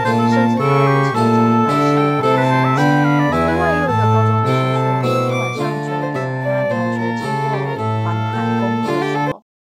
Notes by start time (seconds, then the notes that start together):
Already playing: A5
0.05 A#2 A3 D4 F4 C5
0.19 A4
0.32 A#4
0.60 C#3 A4 C#6
0.87 G4
1.14 A#2 A3 E4 G4 A4 A5
1.68 D3 A3 E4 G4 E5
1.97 G5
2.22 C3 A3 E4 A4 A5
2.37 B4
2.50 C5
2.64 E5
2.77 D3 B3 D4 F4 G5 B5
3.05 F5
3.20 D5
3.32 E2 B3 D4 E4 E5 G#5
3.48 B4
3.60 G#4
3.88 A2 A4 A5
4.46 C3 A3 C4 E4 G5
4.76 A5
5.03 B2 A3 C4 E4 E6
5.32 D6
5.55 A3 D4 F4
5.60 D3 F4 A5
5.88 A4
6.02 C5
6.15 C3 E5
6.43 D5
6.70 A#2 C5
6.98 A#4
7.19 A3 E4 G4
7.24 C#3 A4
7.54 G4
7.68 A#4
7.79 A2 A4 E5
8.06 F5
8.33 A#2 G5
8.61 A5
8.83 A3 D4 F4 A5
8.87 D3 F4
9.02 G4
9.15 A4
9.29 C5